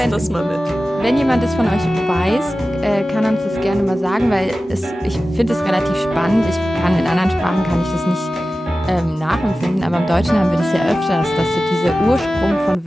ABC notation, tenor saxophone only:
X:1
M:4/4
L:1/16
Q:"Swing 16ths" 1/4=94
K:Edor
V:1 name="Tenor saxophone"
z2 D4 E4 F4 D C- | C8- C3 z4 z | z2 D4 E6 F2 ^D2- | ^D12 z4 |
D2 E2 G2 A4 G2 E2 D2 |]